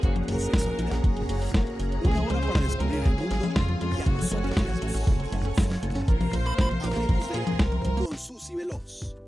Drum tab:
HH |xxxxxxxxxxxxxxxx|xxxxxxxxxxxxxxxx|xxxxxxxxxxxxxxxx|xxxxxxxxxxxxxxxx|
SD |----o-------o---|----o----o--o---|----o-------o---|----o----o--o---|
T1 |-o---o----------|-o---o-----o-o--|-o---o----------|-o---o-----o-o--|
BD |o---o---o---o---|o---o---o---o---|o---o---o---o---|o---o---o---o---|